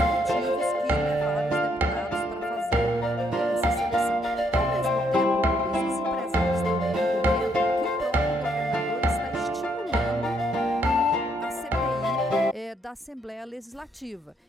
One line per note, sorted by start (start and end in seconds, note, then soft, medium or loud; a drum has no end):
0.00 0.17 A3 medium
0.00 0.17 C4 medium
0.00 0.18 F4 medium
0.00 0.14 A4 medium
0.00 0.13 C5 medium
0.00 0.26 F5 loud
0.00 0.12 F5 medium
0.13 0.28 C5 soft
0.13 0.29 F5 medium
0.26 0.78 A3 medium
0.26 0.78 C4 soft
0.26 0.78 F4 medium
0.26 0.58 A4 medium
0.26 0.37 C5 medium
0.26 0.59 C5 medium
0.26 0.60 F5 loud
0.26 bombo rim soft
0.35 0.42 D5 medium
0.41 0.57 C5 medium
0.45 bombo rim soft
0.57 0.74 A4 medium
0.57 0.75 C5 medium
0.57 2.06 D5 loud
0.57 0.73 F5 medium
0.75 0.91 C5 soft
0.75 0.90 F5 medium
0.75 bombo rim soft
0.90 1.49 D3 medium
0.90 1.20 A4 medium
0.90 1.20 D5 medium
0.90 1.21 F5 medium
0.90 bombo rim medium
0.90 bombo low medium
1.06 bombo rim soft
1.21 1.36 A4 medium
1.21 1.36 D5 medium
1.21 1.35 F5 medium
1.21 bombo rim soft
1.36 1.50 D5 medium
1.36 1.51 F5 medium
1.50 1.99 A3 medium
1.50 2.00 D4 soft
1.50 2.00 F4 medium
1.50 1.80 A4 medium
1.50 1.81 D5 medium
1.50 1.81 F5 loud
1.50 bombo rim soft
1.67 bombo rim soft
1.81 1.96 A4 medium
1.81 1.96 D5 medium
1.81 1.95 F5 medium
1.81 bombo rim medium
1.81 bombo low medium
1.96 2.10 D5 medium
1.96 2.11 F5 medium
2.11 2.60 A3 medium
2.11 2.60 D4 soft
2.11 2.61 F4 medium
2.11 2.40 A4 medium
2.11 2.41 D5 medium
2.11 2.41 F5 medium
2.41 2.57 A4 medium
2.41 2.57 D5 medium
2.41 2.55 F5 medium
2.57 2.70 D5 soft
2.57 2.71 F5 medium
2.71 3.30 A#2 medium
2.71 3.01 A#4 medium
2.71 3.00 A#4 medium
2.71 3.01 D5 medium
2.71 3.02 F5 medium
2.71 bombo rim medium
2.71 bombo low medium
2.88 bombo rim soft
3.02 3.17 A#4 medium
3.02 3.16 D5 medium
3.02 3.17 D5 medium
3.02 3.16 F5 medium
3.17 3.31 C5 medium
3.17 3.32 D5 soft
3.17 3.32 F5 medium
3.32 3.80 A#3 medium
3.32 3.81 D4 medium
3.32 3.81 F4 medium
3.32 3.61 A#4 medium
3.32 3.64 D5 medium
3.32 3.62 D5 medium
3.32 3.63 F5 medium
3.62 3.78 A#4 medium
3.62 3.78 D5 medium
3.62 3.78 F5 loud
3.62 3.77 F5 medium
3.62 bombo rim medium
3.62 bombo low medium
3.76 3.93 D5 soft
3.76 3.93 F5 medium
3.76 3.91 G5 loud
3.91 4.41 A#3 medium
3.91 4.41 D4 medium
3.91 4.41 F4 medium
3.91 4.22 A#4 medium
3.91 4.23 D5 medium
3.91 4.20 F5 medium
3.91 4.24 F5 loud
3.91 bombo rim soft
4.09 bombo rim soft
4.22 4.38 A#4 medium
4.22 4.39 D5 medium
4.22 4.36 F5 medium
4.22 4.37 F5 medium
4.37 4.51 D5 medium
4.37 4.54 D5 soft
4.37 4.53 F5 medium
4.37 bombo rim soft
4.52 5.12 C3 medium
4.52 4.83 E4 medium
4.52 4.84 C5 medium
4.52 4.80 D5 medium
4.52 4.83 E5 medium
4.52 4.84 G5 medium
4.52 bombo rim medium
4.52 bombo low medium
4.69 bombo rim soft
4.83 4.99 E4 medium
4.83 5.69 C5 medium
4.83 4.98 C5 medium
4.83 4.99 E5 medium
4.83 4.97 G5 medium
4.99 5.13 E4 soft
4.99 5.13 C5 medium
4.99 5.14 G5 medium
5.14 5.62 G3 medium
5.14 5.62 C4 medium
5.14 5.42 E4 medium
5.14 5.62 E4 medium
5.14 5.44 G4 medium
5.14 5.43 C5 medium
5.14 5.42 E5 medium
5.14 5.43 G5 medium
5.43 5.59 E4 medium
5.43 5.58 C5 medium
5.43 5.58 E5 medium
5.43 5.58 G5 medium
5.43 bombo rim medium
5.43 bombo low medium
5.59 5.73 E4 medium
5.59 5.74 C5 medium
5.59 5.74 G5 medium
5.73 6.21 G3 medium
5.73 6.22 C4 medium
5.73 6.22 E4 medium
5.73 6.04 E4 medium
5.73 6.04 C5 medium
5.73 6.03 E5 medium
5.73 6.04 G5 medium
5.73 bombo rim soft
5.89 bombo rim soft
6.05 6.19 E4 medium
6.05 6.19 C5 medium
6.05 6.19 E5 medium
6.05 6.18 G5 medium
6.19 6.35 E4 soft
6.19 6.33 C5 soft
6.19 6.33 G5 medium
6.19 bombo rim soft
6.34 6.92 F2 medium
6.34 6.63 A4 medium
6.34 6.62 C5 medium
6.34 6.64 C5 medium
6.34 6.64 F5 loud
6.34 bombo rim medium
6.34 bombo low medium
6.50 bombo rim soft
6.64 6.79 A4 medium
6.64 6.78 A4 medium
6.64 6.79 C5 medium
6.64 6.78 F5 medium
6.79 6.94 C5 soft
6.79 6.96 D5 medium
6.79 6.94 F5 medium
6.94 7.42 A3 medium
6.94 7.42 C4 medium
6.94 7.42 F4 medium
6.94 7.23 A4 medium
6.94 7.24 C5 loud
6.94 7.24 C5 medium
6.94 7.25 F5 medium
7.24 7.39 A4 medium
7.24 7.41 C5 loud
7.24 7.40 C5 medium
7.24 7.38 F5 medium
7.24 bombo rim medium
7.24 bombo low medium
7.39 7.53 A4 medium
7.39 7.54 C5 soft
7.39 7.54 F5 medium
7.54 8.02 A3 medium
7.54 8.02 C4 medium
7.54 8.02 F4 medium
7.54 7.83 A4 medium
7.54 7.82 C5 medium
7.54 7.84 C5 loud
7.54 7.84 F5 loud
7.54 bombo rim soft
7.70 bombo rim soft
7.84 7.99 A4 medium
7.84 7.98 C5 medium
7.84 7.99 C5 medium
7.84 7.98 F5 medium
7.99 8.14 C5 soft
7.99 8.13 D5 loud
7.99 8.14 F5 medium
7.99 bombo rim soft
8.13 8.72 D3 medium
8.13 8.43 A4 medium
8.13 8.45 D5 loud
8.13 8.43 D5 medium
8.13 8.44 F5 medium
8.13 bombo rim medium
8.13 bombo low medium
8.44 8.59 A4 medium
8.44 8.59 D5 medium
8.44 9.34 F5 loud
8.44 8.58 F5 medium
8.44 bombo rim soft
8.59 8.73 D5 medium
8.59 8.73 F5 medium
8.73 9.21 A3 medium
8.73 9.22 D4 soft
8.73 9.22 F4 medium
8.73 9.02 A4 medium
8.73 9.03 D5 medium
8.73 9.03 F5 loud
8.73 bombo rim soft
8.89 bombo rim soft
9.03 9.18 A4 medium
9.03 9.19 D5 medium
9.03 9.17 F5 medium
9.03 bombo rim medium
9.03 bombo low medium
9.19 9.33 D5 medium
9.19 9.33 F5 medium
9.19 bombo rim soft
9.33 9.81 A3 medium
9.33 9.82 D4 soft
9.33 9.82 F4 medium
9.33 9.62 A4 medium
9.33 9.62 D5 medium
9.33 9.63 F5 medium
9.33 bombo rim soft
9.49 bombo rim soft
9.63 9.78 A4 medium
9.63 9.78 D5 medium
9.63 9.77 F5 medium
9.79 9.93 D5 soft
9.79 9.93 F5 medium
9.87 9.95 F5 medium
9.92 10.51 A#2 medium
9.92 10.21 A#4 medium
9.92 10.25 D5 medium
9.92 10.22 D5 medium
9.92 10.23 F5 medium
9.92 bombo rim medium
9.92 bombo low medium
10.08 bombo rim soft
10.23 10.38 A#4 medium
10.23 10.38 D5 medium
10.23 10.37 F5 medium
10.23 10.40 G5 medium
10.38 10.53 D5 soft
10.38 10.53 F5 medium
10.53 11.01 A#3 medium
10.53 11.01 D4 medium
10.53 11.01 F4 medium
10.53 10.82 A#4 medium
10.53 10.83 D5 medium
10.53 10.83 F5 medium
10.53 10.85 G5 medium
10.83 10.98 A#4 medium
10.83 10.98 D5 medium
10.83 10.96 F5 medium
10.83 11.13 A5 loud
10.83 bombo rim medium
10.83 bombo low medium
10.98 11.13 D5 soft
10.98 11.12 F5 medium
11.12 11.60 A#3 medium
11.12 11.60 D4 soft
11.12 11.61 F4 medium
11.12 11.41 A#4 medium
11.12 11.42 D5 medium
11.12 11.42 F5 medium
11.12 bombo rim soft
11.28 bombo rim soft
11.42 11.57 A#4 medium
11.42 11.57 D5 medium
11.42 11.56 F5 medium
11.57 11.73 D5 soft
11.57 11.72 F5 medium
11.57 bombo rim soft
11.71 12.29 C3 medium
11.71 12.02 E4 medium
11.71 12.02 C5 medium
11.71 12.05 C5 medium
11.71 12.01 E5 medium
11.71 12.03 G5 medium
11.71 bombo rim medium
11.71 bombo low medium
11.86 bombo rim soft
12.02 12.17 E4 medium
12.02 12.17 C5 medium
12.02 12.17 E5 medium
12.02 12.12 E5 medium
12.02 12.17 G5 medium
12.13 12.19 E5 medium
12.17 12.31 E4 soft
12.17 12.31 C5 medium
12.17 12.33 D5 medium
12.17 12.31 G5 medium
12.30 12.51 G3 medium
12.30 12.51 C4 soft
12.30 12.51 E4 medium
12.30 12.51 G4 medium
12.30 12.51 C5 medium
12.30 12.51 E5 loud
12.30 12.51 E5 medium
12.30 12.51 G5 medium